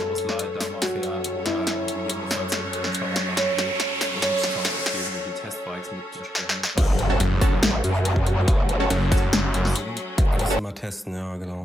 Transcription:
0.00 6.74 F#2 medium
0.00 6.74 F#3 medium
0.00 6.74 C#4 medium
0.00 0.73 A4 medium
0.00 6.74 A4 medium
0.00 6.74 C#5 medium
0.00 riser medium
0.18 closed hi-hat medium
0.29 snare soft
0.39 closed hi-hat medium
0.61 snare soft
0.61 open hi-hat medium
0.82 1.37 F#4 medium
0.82 snare medium
0.82 closed hi-hat medium
1.03 closed hi-hat medium
1.24 closed hi-hat medium
1.46 3.29 E4 medium
1.46 snare medium
1.46 closed hi-hat medium
1.67 snare medium
1.67 closed hi-hat medium
1.88 closed hi-hat medium
2.10 closed hi-hat medium
2.31 snare medium
2.31 open hi-hat medium
2.52 snare medium
2.52 closed hi-hat medium
2.73 closed hi-hat medium
2.84 snare medium
2.95 closed hi-hat medium
3.16 snare medium
3.16 closed hi-hat medium
3.37 4.14 C#5 medium
3.37 snare medium
3.37 closed hi-hat medium
3.58 snare medium
3.58 closed hi-hat medium
3.80 snare medium
3.80 closed hi-hat medium
4.01 snare medium
4.01 open hi-hat medium
4.22 4.99 C#5 medium
4.22 snare medium
4.22 closed hi-hat medium
4.44 snare medium
4.44 closed hi-hat medium
4.65 snare medium
4.65 closed hi-hat medium
4.86 snare medium
4.86 closed hi-hat medium
6.35 snare medium
6.49 snare medium
6.63 snare loud
6.78 7.18 F#1 loud
6.78 10.59 F#3 medium
6.78 10.59 A3 medium
6.78 10.59 C#4 medium
6.78 kick loud
6.78 closed hi-hat medium
6.78 crash loud
6.78 impact medium
6.99 closed hi-hat medium
7.10 7.16 C#4 medium
7.10 7.16 F#4 medium
7.10 7.16 A4 loud
7.20 7.61 F#1 loud
7.20 closed hi-hat medium
7.41 7.52 C#4 medium
7.41 7.52 F#4 medium
7.41 7.52 A4 loud
7.41 kick loud
7.41 open hi-hat medium
7.63 7.82 A1 medium
7.63 snare loud
7.63 closed hi-hat medium
7.84 8.46 F#2 medium
7.84 closed hi-hat medium
8.05 closed hi-hat medium
8.16 kick medium
8.27 closed hi-hat medium
8.48 8.89 F#1 loud
8.48 kick loud
8.48 closed hi-hat medium
8.69 closed hi-hat medium
8.80 8.86 C#4 medium
8.80 8.86 F#4 medium
8.80 8.86 A4 loud
8.90 9.53 F#1 loud
8.90 closed hi-hat medium
9.12 10.48 C#4 medium
9.12 10.48 F#4 medium
9.12 10.48 A4 loud
9.12 kick loud
9.12 open hi-hat medium
9.33 snare loud
9.33 closed hi-hat medium
9.54 9.74 F#1 loud
9.54 closed hi-hat medium
9.65 snare soft
9.76 closed hi-hat medium
9.97 closed hi-hat medium
10.18 10.59 F#1 loud
10.18 kick loud
10.18 closed hi-hat medium
10.39 closed hi-hat medium
10.50 10.56 C#4 medium
10.50 10.56 F#4 medium
10.50 10.56 A4 loud

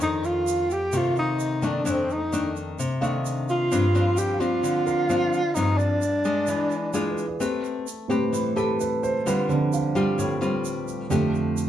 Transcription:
0.00 0.91 F2 medium
0.00 0.66 D#3 medium
0.00 0.67 A3 medium
0.00 0.67 D4 medium
0.00 0.27 D#4 medium
0.00 0.17 C5 soft
0.00 0.31 D5 soft
0.00 0.23 D#5 medium
0.00 shaker medium
0.24 0.74 F4 medium
0.24 0.71 F5 medium
0.24 shaker soft
0.47 shaker medium
0.70 0.98 G4 medium
0.70 0.94 G5 medium
0.70 shaker soft
0.92 1.83 C3 medium
0.92 1.59 D#3 medium
0.92 1.59 A3 medium
0.92 2.34 C5 medium
0.92 1.17 F5 medium
0.92 shaker medium
0.97 1.18 F4 loud
1.11 2.49 F5 soft
1.16 1.68 D#4 medium
1.16 1.60 D#5 medium
1.16 shaker soft
1.40 shaker soft
1.62 1.82 D#3 medium
1.62 1.82 A3 medium
1.62 1.83 D4 medium
1.62 1.86 D5 medium
1.62 shaker soft
1.67 1.92 D4 medium
1.85 2.76 F2 medium
1.85 2.15 D#3 medium
1.85 2.15 A3 medium
1.85 2.16 D4 soft
1.85 2.10 C5 medium
1.85 shaker medium
1.90 2.14 C4 medium
2.10 2.57 D#4 medium
2.10 2.56 D#5 medium
2.10 shaker soft
2.32 2.78 D#3 medium
2.32 2.78 A3 medium
2.32 2.79 D4 medium
2.32 shaker medium
2.56 shaker soft
2.79 3.69 C3 medium
2.79 shaker medium
3.01 3.67 D#3 medium
3.01 3.67 A3 medium
3.01 3.67 D4 medium
3.01 3.90 F5 medium
3.01 shaker soft
3.26 shaker medium
3.49 4.20 F4 loud
3.49 4.13 F5 medium
3.49 shaker soft
3.71 4.61 G2 medium
3.71 3.85 F3 soft
3.71 3.85 C4 medium
3.71 3.85 D4 medium
3.71 shaker medium
3.95 4.37 F3 medium
3.95 4.37 C4 medium
3.95 4.37 D4 medium
3.95 shaker soft
4.16 4.42 G4 medium
4.16 5.57 D5 soft
4.16 4.39 G5 medium
4.16 shaker medium
4.33 5.71 F5 soft
4.39 5.06 F3 medium
4.39 5.06 C4 medium
4.39 5.06 D4 medium
4.39 5.56 F4 medium
4.39 5.55 F5 loud
4.39 shaker soft
4.63 5.53 D3 medium
4.63 shaker medium
4.86 6.27 A#4 medium
4.86 shaker soft
5.09 5.39 F3 medium
5.09 5.40 C4 medium
5.09 5.40 D4 medium
5.09 shaker medium
5.33 shaker soft
5.53 6.46 G2 medium
5.53 6.02 F3 soft
5.53 6.02 C4 soft
5.53 6.02 D4 medium
5.53 5.79 D#4 medium
5.53 5.78 D#5 medium
5.53 shaker medium
5.76 7.17 D4 medium
5.76 7.16 D5 medium
5.76 shaker soft
6.02 shaker medium
6.25 6.91 G#3 medium
6.25 6.91 D4 medium
6.25 shaker soft
6.47 7.38 E3 medium
6.47 shaker medium
6.71 shaker soft
6.93 7.25 G#3 medium
6.93 7.25 D4 medium
6.93 7.25 F4 medium
6.93 7.37 G#4 medium
6.93 shaker medium
7.10 7.73 B4 soft
7.18 shaker soft
7.28 7.88 D5 soft
7.40 8.30 A3 medium
7.40 7.86 C4 soft
7.40 7.86 G4 soft
7.40 7.86 B4 medium
7.40 shaker medium
7.64 shaker soft
7.87 shaker medium
8.08 8.75 A2 soft
8.08 8.75 G3 soft
8.08 8.75 C4 soft
8.08 8.52 C4 medium
8.08 8.52 G4 medium
8.08 8.53 B4 medium
8.08 shaker soft
8.33 9.23 E3 medium
8.33 shaker medium
8.56 9.22 C4 soft
8.56 9.22 G4 medium
8.56 8.79 A4 medium
8.56 9.22 B4 medium
8.56 shaker soft
8.80 9.02 B4 medium
8.80 shaker medium
9.03 9.25 C5 medium
9.03 shaker soft
9.26 10.16 D3 medium
9.26 9.91 G3 medium
9.26 9.92 C4 soft
9.26 9.92 F4 soft
9.26 9.49 B4 medium
9.26 shaker medium
9.48 10.14 D3 soft
9.48 10.15 F3 soft
9.48 10.15 C4 soft
9.48 9.71 D4 soft
9.48 shaker soft
9.73 9.95 F4 medium
9.73 shaker medium
9.95 10.37 G3 medium
9.95 10.37 C4 medium
9.95 10.38 F4 medium
9.95 10.61 G4 medium
9.95 shaker soft
10.19 11.08 A2 medium
10.19 shaker medium
10.41 11.06 G3 medium
10.41 11.07 C4 medium
10.41 11.07 F4 medium
10.41 shaker soft
10.65 shaker medium
10.88 shaker soft
11.10 11.69 F2 soft
11.10 11.69 D3 soft
11.10 11.69 F3 medium
11.10 11.69 A3 soft
11.10 11.69 D4 medium
11.10 11.69 G4 medium
11.10 shaker medium
11.35 shaker soft
11.57 shaker medium

